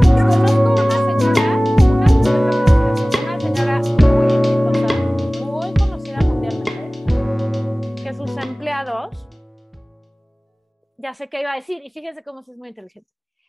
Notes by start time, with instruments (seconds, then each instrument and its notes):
0.00 synth keys A2 G#3 B3 C#4 F#4, bass clarinet A2, flugelhorn F#4, kick, closed hi-hat, shaker
0.31 closed hi-hat, shaker
0.47 flugelhorn C#5, closed hi-hat, shaker
0.77 cross-stick, closed hi-hat
0.90 closed hi-hat, shaker
1.17 synth keys A2 G#3 B3 C#4, flugelhorn B4, shaker
1.21 synth keys E4, closed hi-hat
1.35 flugelhorn A4, cross-stick, closed hi-hat, shaker
1.66 closed hi-hat
1.76 synth keys A2 G#3 B3 C#4, flugelhorn F#4, kick, closed hi-hat, shaker
1.82 synth keys F#4
2.06 bass clarinet F#2, flugelhorn A4, kick, closed hi-hat, shaker
2.21 synth keys B2 A3 D4, bass clarinet B2, flugelhorn B4, shaker
2.25 synth keys C#5, closed hi-hat
2.52 closed hi-hat
2.67 bass clarinet A2, kick, closed hi-hat, shaker
2.96 closed hi-hat, shaker
3.11 cross-stick, closed hi-hat, shaker
3.40 bass clarinet G#2, closed hi-hat
3.55 bass clarinet A#2, closed hi-hat, shaker
3.83 closed hi-hat, shaker
3.98 synth keys B2 A3 D4 E4, bass clarinet B2, kick, closed hi-hat
4.03 synth keys C#5
4.30 closed hi-hat
4.44 closed hi-hat
4.69 synth keys B2 A3 D4 E4
4.74 synth keys C#5, cross-stick, closed hi-hat
4.88 bass clarinet F#2, cross-stick, closed hi-hat
5.19 closed hi-hat
5.33 closed hi-hat
5.62 closed hi-hat
5.76 kick, closed hi-hat
6.05 closed hi-hat
6.16 synth keys B2 D4 E4 A4
6.20 bass clarinet G#2, synth keys F#4, kick, closed hi-hat
6.51 closed hi-hat
6.65 cross-stick, closed hi-hat
6.93 closed hi-hat
7.05 synth keys A2 G#3 B3 F#4, bass clarinet A2, kick
7.10 synth keys B4, closed hi-hat
7.17 synth keys C#5
7.39 closed hi-hat
7.54 closed hi-hat
7.83 closed hi-hat
7.97 closed hi-hat
8.23 synth keys A2 G#3 B3 F#4
8.27 synth keys B4, closed hi-hat
8.41 synth keys B4 E5, cross-stick, closed hi-hat
8.71 synth keys C#5 G#5, closed hi-hat
8.86 synth keys C#5 F#5, closed hi-hat
9.12 bass clarinet F#2, synth keys B4 E5, kick, closed hi-hat
9.30 bass clarinet A2, closed hi-hat
9.58 closed hi-hat
9.72 synth keys A2 E3 G#4, kick, closed hi-hat
9.77 synth keys C#5
10.02 vibraphone E4 C#5, closed hi-hat
10.18 vibraphone G#4 E5
10.46 vibraphone A4 F#5
10.62 vibraphone G#4 E5
10.90 vibraphone E4 C#5